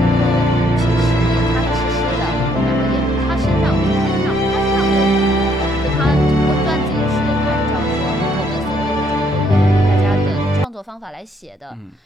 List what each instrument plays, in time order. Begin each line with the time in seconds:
Already playing: grand piano A#1 F2, double bass section A#1, harp A#2 D4 D5, cello section D3, viola section E3 G3, violin section A#3 D4 D5, clarinet D4
0.35 viola section F3
0.78 viola section D3 F3, cello section E3, violin section D4 E5, clarinet E4
1.23 viola section F3
1.66 cello section D3, viola section A#3, clarinet D4, violin section D4 F4 D5
2.11 cello section E3, clarinet E4, violin section E5
2.32 cello section D3, clarinet D4, violin section D5
2.38 harp C3
2.47 harp D4
2.52 grand piano C2, double bass section C2, cello section C3, viola section E3 A3, clarinet C4, violin section C4, harp D5
2.56 violin section C5
3.00 viola section D3
3.43 grand piano G2, viola section D3, cello section D3, clarinet D4, violin section E4 D5
3.65 cello section E3, clarinet E4, violin section E5
3.86 cello section G3, clarinet G4, violin section G5
4.08 cello section F#3, clarinet F#4, violin section F#5
4.29 cello section G3, viola section G3, clarinet G4, violin section G5
4.73 viola section E3
5.17 viola section D3 E3, violin section D4
5.61 cello section E3, clarinet E4, violin section E5
5.86 harp D3
5.91 harp C3
5.95 harp D4
6.00 violin section D4, harp D5
6.04 grand piano D2, double bass section D2, viola section D3 A3, timpani D3, cello section F#3, clarinet F#4, violin section F#5
6.47 violin section C4
6.91 grand piano A2, viola section D3, cello section D3, violin section B3 D4 D5, clarinet D4
7.34 viola section E3
7.77 viola section D3 G3, cello section E3, violin section D4 E5, clarinet E4
8.20 cello section F#3, clarinet F#4, violin section F#5
8.42 cello section E3, clarinet E4, violin section E5
8.63 viola section D3 G3, cello section D3, violin section A3 D4 D5, clarinet D4
9.31 harp G2
9.36 harp B3
9.40 harp D4
9.45 harp D5
9.49 double bass section G1, grand piano G2, timpani G2, cello section B2, viola section G3, clarinet B3, violin section D4 B4
9.69 viola section D3 B3, violin section B3 G4
9.91 viola section G3, violin section D4
10.12 viola section D3 B3, violin section B3 G4
10.34 double bass section G1, cello section D3, grand piano D3, viola section G3, violin section D4 D5, clarinet D4
10.56 viola section D3 B3, violin section B3 G4